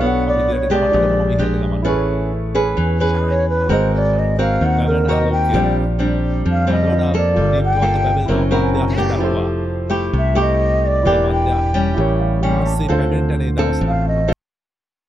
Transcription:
0.00 0.89 B1 medium
0.00 0.70 B3 medium
0.00 0.67 D4 medium
0.00 0.89 D4 soft
0.00 0.91 F#4 soft
0.00 0.67 A4 medium
0.00 0.92 A4 soft
0.00 0.67 C#5 medium
0.04 0.93 C#5 medium
0.04 0.27 F#5 medium
0.28 0.54 D5 medium
0.52 0.73 C#5 medium
0.70 1.35 G#3 medium
0.70 1.36 D4 medium
0.70 1.36 G4 medium
0.70 1.37 D5 medium
0.91 1.86 A#1 medium
0.91 1.83 A#2 medium
0.91 1.82 D4 soft
0.91 1.83 G4 soft
0.96 1.85 C5 medium
1.38 1.81 G#3 soft
1.38 1.81 D4 medium
1.38 1.82 G4 medium
1.82 2.74 A1 medium
1.82 2.75 A3 medium
1.82 2.31 C#4 medium
1.82 3.64 E4 medium
1.82 3.65 G#4 medium
1.82 2.31 G#4 medium
1.82 2.31 B4 medium
1.82 3.66 B4 medium
1.89 3.67 C#5 medium
2.55 2.97 C#4 medium
2.55 2.97 G#4 medium
2.55 2.97 B4 medium
2.77 3.71 E2 medium
2.77 3.67 E3 medium
3.00 3.66 C#4 medium
3.00 3.66 G#4 medium
3.00 3.66 B4 medium
3.29 3.48 C#5 medium
3.49 3.75 B4 medium
3.66 4.57 G#1 medium
3.66 4.59 G#3 medium
3.66 4.35 C4 medium
3.66 5.48 F#4 soft
3.66 4.35 F#4 medium
3.66 5.49 A#4 soft
3.66 4.35 A#4 medium
3.71 5.50 C5 soft
3.71 3.95 C5 medium
3.71 5.51 D#5 medium
3.96 4.20 D5 medium
4.19 4.40 D#5 medium
4.39 5.04 C4 medium
4.39 5.04 F#4 medium
4.39 5.04 A#4 medium
4.39 4.67 F5 medium
4.61 5.55 D#2 medium
4.61 5.51 D#3 medium
4.61 4.86 F#5 medium
4.87 5.13 A#4 medium
5.08 5.50 C4 medium
5.08 5.50 F#4 medium
5.08 5.50 A#4 medium
5.08 5.32 D#5 medium
5.32 5.74 G5 medium
5.50 6.42 A#1 medium
5.50 6.43 A#2 medium
5.50 5.83 G3 medium
5.50 5.83 C4 medium
5.50 6.87 F4 medium
5.50 6.88 G4 soft
5.50 6.89 C5 soft
5.55 5.83 D4 medium
5.55 6.90 D5 medium
5.99 6.64 G3 soft
5.99 6.65 C4 medium
5.99 6.65 D4 medium
6.45 7.39 F2 medium
6.45 7.35 F3 medium
6.51 6.70 F5 medium
6.67 7.10 G3 medium
6.67 7.10 C4 medium
6.72 7.13 D#5 medium
6.90 7.32 F4 soft
6.90 7.37 G4 soft
6.90 7.38 C5 soft
6.90 7.38 D5 soft
7.14 7.79 A#3 medium
7.14 7.80 F4 medium
7.14 7.80 A4 medium
7.14 7.59 D5 medium
7.34 8.25 G1 medium
7.34 8.27 G3 medium
7.34 8.26 F4 soft
7.34 8.27 A4 soft
7.40 8.29 D5 medium
7.64 8.27 G5 loud
7.82 8.14 A#3 medium
7.82 8.14 F4 medium
7.82 8.14 A4 medium
8.25 9.20 F#1 medium
8.25 9.18 F#3 medium
8.25 8.42 C4 medium
8.25 9.17 E4 medium
8.25 8.43 E4 medium
8.25 9.19 A#4 medium
8.25 8.43 A#4 medium
8.25 9.20 C5 soft
8.32 9.21 C#4 medium
8.51 8.94 C4 medium
8.51 8.94 E4 medium
8.51 8.94 A#4 medium
8.51 8.63 F#5 medium
8.63 8.74 G#5 soft
8.75 9.18 A#5 medium
8.97 9.63 A3 medium
8.97 9.64 E4 medium
8.97 9.64 G4 medium
9.18 10.09 F1 medium
9.18 10.10 F3 medium
9.18 10.32 E4 medium
9.18 10.33 G4 medium
9.18 10.34 A4 medium
9.24 10.35 C5 medium
9.90 10.32 A3 medium
9.90 10.33 E4 medium
9.90 10.33 G4 medium
10.13 11.07 C2 medium
10.13 11.03 C3 medium
10.18 10.37 E5 medium
10.34 11.01 A3 medium
10.34 11.01 E4 soft
10.34 11.01 E4 medium
10.34 11.03 G4 soft
10.34 11.02 G4 medium
10.34 11.06 A4 soft
10.34 11.06 D6 soft
10.41 10.88 D#5 medium
10.86 11.30 D5 medium
11.03 11.94 E1 medium
11.03 11.74 E3 medium
11.03 11.71 A#3 medium
11.03 11.93 E4 medium
11.03 11.95 G4 soft
11.03 11.96 A#4 soft
11.07 11.71 D4 medium
11.07 11.71 G4 medium
11.07 11.97 D5 medium
11.32 11.95 G5 loud
11.74 12.40 G3 medium
11.74 12.40 C#4 medium
11.94 12.86 A1 loud
11.94 12.87 A2 medium
11.94 12.86 E4 medium
11.94 12.87 G4 medium
11.98 12.88 A#4 soft
11.98 12.89 C#5 medium
12.20 12.41 F5 medium
12.42 12.73 G3 medium
12.42 12.73 A#3 medium
12.42 12.73 C#4 medium
12.42 12.64 G5 medium
12.66 12.88 A5 medium
12.88 13.78 D2 medium
12.88 13.79 D3 medium
12.88 13.35 C4 medium
12.88 14.33 F4 soft
12.88 13.35 F4 medium
12.88 13.35 A4 medium
12.88 14.33 A4 medium
12.88 14.33 C5 medium
13.58 14.23 C4 medium
13.58 14.24 F4 medium
13.58 14.24 A4 medium
13.81 14.33 A1 loud
13.81 14.33 A2 medium
13.87 14.06 F5 medium
14.08 14.33 D#5 medium
14.28 14.33 C4 medium
14.28 14.33 F4 medium
14.28 14.33 A4 medium

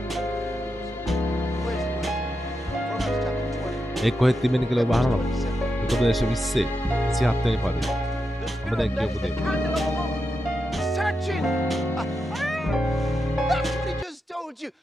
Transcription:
0.00 1.03 G#1 medium
0.00 1.02 C3 medium
0.00 1.07 C3 soft
0.00 1.04 F3 medium
0.00 1.02 G#3 medium
0.00 1.05 G#3 soft
0.00 1.06 D#4 medium
0.00 1.05 F4 medium
0.00 4.88 F4 medium
0.00 0.16 G#4 medium
0.00 0.17 C5 medium
0.00 1.08 C#5 medium
0.00 1.08 D#5 medium
0.10 brush sweep soft
0.10 snare soft
0.10 hi-hat pedal medium
0.15 1.05 G#4 soft
0.15 1.06 C5 soft
0.15 0.89 F5 medium
1.06 2.63 C#2 medium
1.06 4.88 D#3 medium
1.06 4.87 F3 medium
1.06 4.88 G#3 soft
1.06 4.92 B3 medium
1.06 10.68 C#4 medium
1.06 4.92 D#4 medium
1.06 brush sweep soft
1.06 snare soft
1.75 2.05 D#5 medium
2.03 brush sweep soft
2.03 snare soft
2.03 hi-hat pedal medium
2.07 2.65 G#5 medium
2.67 2.97 G#2 medium
2.67 4.89 C#4 soft
2.74 3.01 F5 medium
2.98 4.56 G#1 medium
2.98 brush sweep soft
2.98 snare soft
3.06 4.24 G#4 medium
3.06 4.92 B4 medium
3.06 4.60 D#5 medium
3.64 4.14 F4 soft
3.94 4.55 G4 soft
3.94 brush sweep soft
3.94 snare soft
3.94 hi-hat pedal soft
4.25 4.76 G#4 soft
4.58 5.08 A#4 soft
4.58 muted upright bass stroke soft
4.89 6.81 F#1 medium
4.89 8.77 F3 soft
4.89 8.74 F3 medium
4.89 8.77 G#3 soft
4.89 8.77 A#3 soft
4.89 8.77 C#4 soft
4.89 8.74 G#4 medium
4.89 brush sweep soft
4.89 snare soft
5.61 5.89 C#5 medium
5.89 brush sweep soft
5.89 snare soft
5.89 hi-hat pedal medium
5.94 6.91 G#4 medium
5.94 6.90 A#4 soft
5.94 6.84 D#5 medium
6.85 8.74 A#1 medium
6.85 brush sweep soft
6.91 8.78 G#4 medium
6.91 8.78 A#4 medium
6.91 7.87 F5 medium
7.82 brush sweep soft
7.82 snare soft
7.82 hi-hat pedal medium
7.88 8.78 C#5 medium
7.88 8.78 F5 medium
7.88 8.61 G#5 medium
8.46 snare soft
8.77 10.68 C2 medium
8.77 10.70 D#5 medium
8.77 brush sweep soft
9.37 10.69 D#3 soft
9.37 10.71 G3 soft
9.44 10.75 D3 medium
9.44 10.73 A#3 soft
9.49 9.79 D#5 medium
9.76 brush sweep soft
9.76 snare soft
9.76 hi-hat pedal medium
9.80 10.45 G5 medium
10.46 10.73 F5 medium
10.71 12.64 F2 medium
10.71 14.03 D#3 medium
10.71 12.65 A3 medium
10.71 12.65 F#4 medium
10.71 brush sweep soft
10.71 snare soft
10.78 12.66 F#4 medium
10.78 11.42 A4 medium
10.78 11.42 D#5 medium
11.31 12.62 D#3 medium
11.31 12.66 F#3 soft
11.38 12.68 A3 soft
11.38 12.69 C4 medium
11.44 12.66 A4 medium
11.44 12.67 C5 medium
11.44 12.74 F5 medium
11.70 brush sweep soft
11.70 snare soft
11.70 hi-hat pedal soft
12.34 snare soft
12.64 14.03 A#1 medium
12.64 14.03 D#3 soft
12.64 14.03 G#3 soft
12.64 14.03 C#4 medium
12.64 14.03 G#4 medium
12.64 brush sweep soft
12.69 14.03 C#4 medium
12.69 13.37 G5 medium
12.73 13.36 C5 medium
12.73 13.36 C#5 medium
13.38 14.03 C5 medium
13.38 14.03 C#5 medium
13.38 14.03 G#5 medium
13.64 brush sweep soft
13.64 snare soft
13.64 hi-hat pedal soft

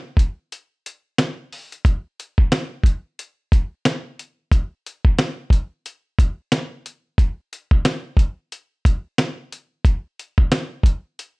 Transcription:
0.17 kick medium
0.17 closed hi-hat medium
0.52 closed hi-hat medium
0.86 closed hi-hat medium
1.18 snare loud
1.18 snare medium
1.18 closed hi-hat medium
1.53 open hi-hat medium
1.72 closed hi-hat medium
1.85 kick loud
1.85 closed hi-hat medium
2.20 closed hi-hat medium
2.38 kick medium
2.52 snare loud
2.52 snare medium
2.52 closed hi-hat medium
2.84 kick medium
2.84 closed hi-hat medium
3.19 closed hi-hat medium
3.52 kick medium
3.52 closed hi-hat medium
3.85 snare loud
3.85 snare medium
3.85 closed hi-hat medium
4.19 closed hi-hat medium
4.52 kick loud
4.52 closed hi-hat medium
4.86 closed hi-hat medium
5.05 kick medium
5.19 snare loud
5.19 snare medium
5.19 closed hi-hat medium
5.50 kick medium
5.50 closed hi-hat medium
5.86 closed hi-hat medium
6.19 kick loud
6.19 closed hi-hat medium
6.52 snare loud
6.52 snare medium
6.52 closed hi-hat medium
6.86 closed hi-hat medium
7.18 kick loud
7.18 closed hi-hat medium
7.53 closed hi-hat medium
7.71 kick medium
7.85 snare loud
7.85 snare medium
7.85 closed hi-hat medium
8.17 kick medium
8.17 closed hi-hat medium
8.52 closed hi-hat medium
8.85 kick medium
8.85 closed hi-hat medium
9.18 snare loud
9.18 snare medium
9.18 closed hi-hat medium
9.52 closed hi-hat medium
9.85 kick loud
9.85 closed hi-hat medium
10.19 closed hi-hat medium
10.38 kick medium
10.52 snare loud
10.52 snare medium
10.52 closed hi-hat medium
10.83 kick medium
10.83 closed hi-hat medium
11.19 closed hi-hat medium

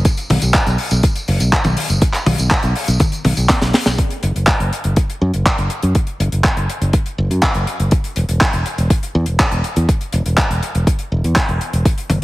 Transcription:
0.05 kick loud
0.05 closed hi-hat medium
0.05 tambourine medium
0.17 closed hi-hat medium
0.17 tambourine soft
0.30 0.39 B1 loud
0.30 open hi-hat loud
0.30 high tom medium
0.42 0.51 B1 medium
0.42 closed hi-hat medium
0.42 tambourine medium
0.54 kick loud
0.54 clap loud
0.54 closed hi-hat loud
0.54 tambourine medium
0.66 0.76 B1 medium
0.66 closed hi-hat medium
0.66 tambourine soft
0.78 open hi-hat loud
0.91 1.00 B1 medium
0.91 closed hi-hat medium
0.91 tambourine medium
1.03 kick loud
1.03 closed hi-hat loud
1.03 tambourine soft
1.16 closed hi-hat medium
1.16 tambourine soft
1.28 1.37 F#1 loud
1.28 open hi-hat loud
1.40 1.49 B1 medium
1.40 closed hi-hat medium
1.40 tambourine medium
1.52 kick loud
1.52 clap loud
1.52 closed hi-hat loud
1.52 tambourine medium
1.64 1.74 B1 medium
1.64 closed hi-hat soft
1.64 high tom medium
1.64 tambourine soft
1.77 open hi-hat loud
1.89 1.99 F#1 medium
1.89 closed hi-hat medium
1.89 tambourine medium
2.02 kick loud
2.02 closed hi-hat loud
2.02 tambourine medium
2.14 clap soft
2.14 closed hi-hat medium
2.14 tambourine soft
2.26 2.35 B1 medium
2.26 open hi-hat loud
2.26 high tom medium
2.38 2.48 B1 medium
2.38 closed hi-hat medium
2.38 tambourine medium
2.51 kick loud
2.51 clap loud
2.51 closed hi-hat medium
2.63 2.72 B1 medium
2.63 closed hi-hat medium
2.63 tambourine soft
2.76 open hi-hat loud
2.88 2.97 B1 medium
2.88 closed hi-hat medium
2.88 tambourine medium
3.00 kick loud
3.00 closed hi-hat loud
3.00 high tom medium
3.00 tambourine medium
3.12 closed hi-hat medium
3.12 tambourine soft
3.25 3.34 B1 loud
3.25 open hi-hat loud
3.25 high tom medium
3.37 3.46 B1 medium
3.37 closed hi-hat medium
3.37 tambourine medium
3.49 kick loud
3.49 snare medium
3.49 clap loud
3.49 closed hi-hat loud
3.49 tambourine medium
3.61 3.71 B1 medium
3.61 snare medium
3.61 closed hi-hat medium
3.61 tambourine soft
3.73 snare medium
3.73 open hi-hat loud
3.86 3.95 B1 medium
3.86 snare medium
3.86 closed hi-hat medium
3.86 tambourine medium
3.98 kick loud
3.98 closed hi-hat loud
4.10 closed hi-hat medium
4.23 4.32 F#1 medium
4.23 closed hi-hat medium
4.35 4.44 F#1 medium
4.35 closed hi-hat medium
4.47 kick loud
4.47 clap loud
4.47 closed hi-hat medium
4.60 4.69 F#1 medium
4.60 closed hi-hat medium
4.73 closed hi-hat medium
4.84 4.94 F#1 medium
4.84 closed hi-hat medium
4.96 kick loud
4.96 closed hi-hat loud
5.10 closed hi-hat medium
5.22 5.30 F#2 medium
5.34 5.43 F#1 medium
5.34 closed hi-hat medium
5.46 kick loud
5.46 clap loud
5.46 closed hi-hat medium
5.58 5.67 F#1 medium
5.58 closed hi-hat medium
5.70 closed hi-hat medium
5.83 5.92 F#2 medium
5.83 closed hi-hat medium
5.95 kick loud
5.95 closed hi-hat medium
6.07 closed hi-hat medium
6.20 6.29 F#1 medium
6.20 closed hi-hat medium
6.32 6.41 F#1 medium
6.32 closed hi-hat medium
6.44 kick loud
6.44 clap loud
6.44 closed hi-hat loud
6.57 6.66 F#1 medium
6.57 closed hi-hat medium
6.70 closed hi-hat medium
6.81 6.90 F#1 medium
6.81 closed hi-hat medium
6.93 kick loud
6.93 closed hi-hat loud
7.06 closed hi-hat medium
7.18 7.27 F#1 loud
7.31 7.39 F#2 medium
7.31 closed hi-hat medium
7.42 kick loud
7.42 clap loud
7.42 closed hi-hat loud
7.54 7.64 F#1 medium
7.54 closed hi-hat medium
7.67 closed hi-hat medium
7.80 7.89 F#1 medium
7.80 closed hi-hat medium
7.91 kick loud
7.91 closed hi-hat medium
8.04 closed hi-hat medium
8.16 8.26 E1 medium
8.16 closed hi-hat medium
8.29 8.38 E1 medium
8.29 closed hi-hat medium
8.41 kick loud
8.41 clap loud
8.41 closed hi-hat medium
8.53 8.62 E1 medium
8.53 closed hi-hat soft
8.66 closed hi-hat medium
8.78 8.87 E1 medium
8.78 closed hi-hat medium
8.90 kick loud
8.90 closed hi-hat loud
9.03 closed hi-hat medium
9.15 9.24 E2 loud
9.26 9.36 E1 medium
9.26 closed hi-hat medium
9.39 kick loud
9.39 clap loud
9.39 closed hi-hat loud
9.52 9.61 E1 medium
9.52 closed hi-hat medium
9.64 closed hi-hat medium
9.76 9.85 E2 medium
9.76 closed hi-hat medium
9.89 kick loud
9.89 closed hi-hat medium
10.01 closed hi-hat soft
10.13 10.22 E1 medium
10.13 closed hi-hat medium
10.26 10.35 E1 medium
10.26 closed hi-hat medium
10.38 kick loud
10.38 clap loud
10.38 closed hi-hat medium
10.50 10.59 E1 medium
10.50 closed hi-hat medium
10.63 closed hi-hat medium
10.75 10.84 E1 medium
10.75 closed hi-hat medium
10.87 kick loud
10.87 closed hi-hat loud
10.99 closed hi-hat medium
11.12 11.21 E1 medium
11.24 11.33 E2 medium
11.24 closed hi-hat medium
11.36 kick loud
11.36 clap loud
11.36 closed hi-hat loud
11.48 11.58 E1 medium
11.48 closed hi-hat soft
11.61 closed hi-hat medium
11.73 11.82 E1 medium
11.73 closed hi-hat medium
11.85 kick loud
11.85 closed hi-hat loud
11.98 closed hi-hat medium
12.10 12.19 F#1 medium
12.10 closed hi-hat medium
12.10 high tom medium

